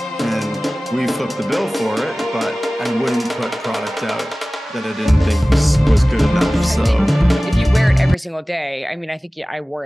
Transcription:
Already playing: F3 C4 C5, riser
0.19 D3, snare, closed hi-hat
0.32 D3, closed hi-hat
0.42 closed hi-hat
0.54 closed hi-hat
0.64 D3, snare, closed hi-hat
0.86 closed hi-hat
1.08 D3, snare, closed hi-hat
1.21 D3
1.30 closed hi-hat
1.42 closed hi-hat
1.52 D3 G3 F4 A#4, snare, closed hi-hat
1.75 snare, open hi-hat
1.97 D3, snare, closed hi-hat
2.19 snare, closed hi-hat
2.41 D3, snare, closed hi-hat
2.63 snare, closed hi-hat
2.85 D3, snare, closed hi-hat
3.07 snare, closed hi-hat
3.14 closed hi-hat
3.20 closed hi-hat
3.25 closed hi-hat
3.30 D3 G3 D#4, snare, closed hi-hat
3.43 snare
3.52 D3, snare, closed hi-hat
3.64 snare
3.74 D3, snare, closed hi-hat
3.87 snare, closed hi-hat
3.97 D3, snare, closed hi-hat
4.09 snare, closed hi-hat
4.19 D3, snare, closed hi-hat
4.32 snare
4.41 D3, snare, closed hi-hat
4.54 snare
4.64 D3
4.86 D3
5.08 D2 D3 F3 D4 C5, kick, closed hi-hat, sub drop
5.21 snare
5.30 open hi-hat
5.43 C2, kick
5.52 D3, snare, closed hi-hat
5.65 D3, kick
5.74 A1, closed hi-hat
5.87 C2, snare
5.97 C3, kick, closed hi-hat
6.19 D2 D3, snare, closed hi-hat
6.32 F3
6.41 snare, closed hi-hat
6.54 F3, snare
6.63 closed hi-hat
6.85 D5, kick, closed hi-hat
6.99 G3
7.08 D3, snare, closed hi-hat
7.21 C2 F3
7.30 snare, closed hi-hat
7.43 closed hi-hat
7.53 A1, closed hi-hat
7.65 C2, closed hi-hat
7.75 C3, closed hi-hat
7.87 kick
7.97 closed hi-hat
8.09 A1

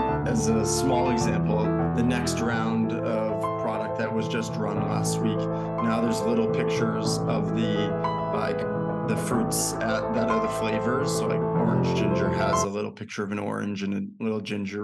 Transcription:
Already playing: C2 C3 A3 E4 A4 E5 A5
0.08 D2
0.22 A2
0.36 A3
0.49 F4
0.63 A4
0.77 F4
0.92 F5
1.06 A5
1.20 E2
1.35 E3
1.50 A3
1.64 E4
1.79 E2
1.94 B2
2.08 G#3
2.23 E4
2.38 A2
2.53 E3
2.68 A3
2.83 E4
2.99 C5
3.14 A4
3.29 E5
3.43 C6
3.58 E5
3.73 A4
3.89 C5
4.03 A3
4.18 E3
4.33 A3
4.48 E3
4.63 A3
4.76 A1 A2
4.92 E3
5.06 A3
5.21 E4
5.35 C5
5.50 A4
5.65 E5
5.78 C6
5.93 E5
6.07 A4
6.20 C5
6.34 A3
6.48 E3
6.63 A3
6.77 E3
6.92 A3
7.04 A1 A2
7.20 E3
7.34 G#3
7.48 E4
7.62 B4
7.76 G#4
7.90 E5
8.04 B5
8.18 E5
8.33 G#4
8.47 B4
8.61 G#3
8.75 E3
8.89 G#3
9.04 E3
9.18 G#3
9.31 A1 A2
9.47 E3
9.61 A3
9.74 E4
9.88 C5
10.03 A4
10.17 E5
10.30 C6
10.44 E5
10.58 A4
10.72 C5
10.86 A3
11.00 E3
11.14 A3
11.28 E3
11.41 A3
11.54 F1 F2
11.69 C3
11.83 A3
11.97 E4
12.11 C5
12.25 A4
12.40 E5
12.53 C6

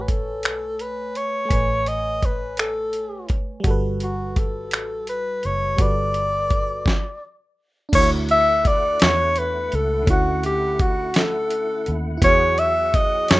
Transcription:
Already playing: A1 A3 B4 C#5 G#5
0.02 B4
0.08 A4, kick, closed hi-hat
0.43 B1, finger snap, closed hi-hat
0.79 B4, closed hi-hat
1.15 G#1 C#5, closed hi-hat
1.45 A3 G#5
1.50 A1 B4, kick, closed hi-hat
1.56 C#5
1.86 D#5, closed hi-hat
2.22 B4, kick, closed hi-hat
2.57 A4, finger snap, closed hi-hat
2.93 closed hi-hat
3.29 F#1, kick, closed hi-hat
3.60 G3 F#4
3.64 G1 A4, kick, closed hi-hat
3.71 B4
4.00 F#4, closed hi-hat
4.36 A4, kick, closed hi-hat
4.71 A1, finger snap, closed hi-hat
5.07 B4, closed hi-hat
5.43 F#1 C#5, closed hi-hat
5.76 G1 G3 F#4 A4, kick, closed hi-hat
5.81 B4 D5
6.14 closed hi-hat
6.50 kick, closed hi-hat
6.86 kick, snare
7.89 A3 D4 E4
7.93 D2 E4 C#5 F#5, kick, closed hi-hat, crash
8.00 F#4
8.29 E5, closed hi-hat
8.65 D5, kick, closed hi-hat
9.00 E2 C#5, snare, closed hi-hat
9.36 B4, closed hi-hat
9.72 C#2 A4, closed hi-hat
10.02 D3 C#4
10.07 D2 E4 F#4, kick, closed hi-hat
10.13 F#5
10.43 G4, closed hi-hat
10.79 F#4, kick, closed hi-hat
11.14 A4, snare, closed hi-hat
11.50 closed hi-hat
11.86 D#2, closed hi-hat
12.17 B3 E4
12.22 E2 F#3 F#4 G#4 C#5, kick, closed hi-hat
12.28 G#4
12.58 E5, closed hi-hat
12.94 D#5, kick, closed hi-hat
13.28 F#2 C#5, snare, closed hi-hat

